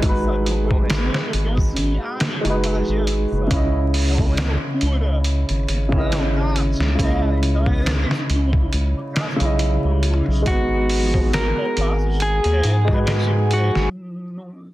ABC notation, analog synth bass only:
X:1
M:4/4
L:1/16
Q:"Swing 16ths" 1/4=69
K:G#m
V:1 name="Analog synth bass" clef=bass
G,,,4- G,,, z G,,,2 G,,, z2 F,,,2 G,,,2 F,,, | C,,4- C,, z C,,3 G,,, G,,,4- G,,, C,, | C,,4- C,, z C,,2 C,, z2 B,,,2 C,,2 B,,, | G,,,4- G,,, z G,,,3 D,, G,,4- G,, G,,, |]